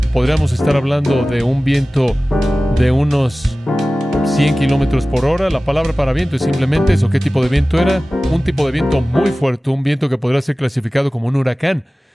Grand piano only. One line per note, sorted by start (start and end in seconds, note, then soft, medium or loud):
0.59 0.70 D3 medium
0.59 0.70 G3 medium
0.59 0.71 C4 soft
0.59 0.71 F4 medium
1.06 1.25 C3 medium
1.06 1.25 F3 soft
1.06 1.26 A#3 soft
1.06 1.26 D#4 medium
2.31 2.75 D#3 medium
2.31 2.75 G#3 medium
2.31 2.75 D4 medium
2.31 2.76 G4 medium
3.66 4.11 D#3 medium
3.66 4.11 G#3 soft
3.66 4.12 C#4 medium
3.66 4.12 F4 medium
4.12 5.08 D#3 medium
4.12 5.08 G#3 medium
4.12 5.09 C#4 medium
4.12 5.09 F4 medium
6.40 6.52 D3 medium
6.40 6.52 G3 medium
6.40 6.52 C4 soft
6.40 6.52 F4 medium
6.75 6.86 G3 medium
6.75 6.86 B3 medium
6.75 6.87 D4 medium
6.75 6.87 G4 medium
7.77 7.88 G3 medium
7.77 7.89 B3 medium
7.77 7.89 D4 medium
7.77 7.89 F4 medium
8.11 8.22 G3 medium
8.11 8.23 C4 soft
8.11 8.23 F4 soft
8.11 8.23 A#4 medium
8.79 8.90 G3 medium
8.79 8.91 C4 medium
8.79 8.91 F4 medium
8.79 8.91 A#4 medium
9.13 9.25 G3 medium
9.13 9.25 C4 medium
9.13 9.26 F4 medium
9.13 9.26 G4 medium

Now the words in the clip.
Podríamos estar hablando de un viento de unos 100 kilómetros por hora. La palabra para viento es simplemente eso. ¿Qué tipo de viento era? Un tipo de viento muy fuerte, un viento que podría ser clasificado como un huracán.